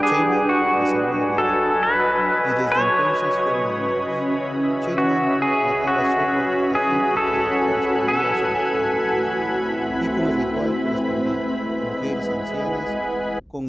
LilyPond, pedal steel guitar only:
\new Staff \with { instrumentName = "Pedal steel guitar" } { \time 3/4 \key gis \phrygian \tempo 4 = 67 gis'8 fis'4 a'8 b'4 | cis''2 r8 fis'8 | gis'8 fis'4 gis'8 a'4 | a'2 r4 |
r2. | }